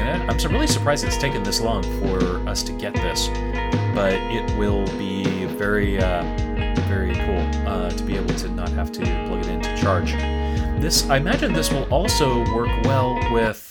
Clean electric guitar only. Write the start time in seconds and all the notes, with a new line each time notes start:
Already playing: B3 F4 A#4
0.50 B3 F4
0.55 A#4
1.03 B3
1.07 F4
1.12 A#4
2.94 B3 F4
2.99 A#4
3.53 B3 F4
3.58 A#4
4.05 B3
4.10 F4
4.15 A#4
5.99 A#3 D#4
6.04 G#4
6.57 A#3 D#4
6.61 G#4
7.10 A#3
7.14 D#4
7.19 G#4
9.02 A#3 D#4
9.07 G#4
9.60 A#3 D#4
9.65 G#4
10.13 A#3
10.18 D#4
10.23 G#4
11.50 A#3 D#4
11.54 C#5
12.05 B3 F4
12.09 A#4
12.64 B3 F4
12.69 A#4
13.16 B3
13.21 F4
13.26 A#4